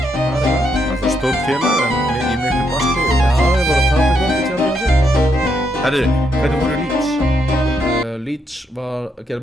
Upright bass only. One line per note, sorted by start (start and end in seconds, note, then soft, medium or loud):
0.14 0.61 C2 medium
0.72 1.19 G1 medium
1.32 1.79 G1 medium
1.90 2.37 D2 medium
2.50 2.97 F1 medium
3.07 3.55 C2 medium
3.67 4.14 C2 medium
4.26 4.73 G1 medium
4.85 5.32 C2 medium
5.43 5.90 G1 medium
6.00 6.48 C2 medium
6.61 7.08 G1 medium
7.20 7.67 C2 medium
7.77 8.03 G1 medium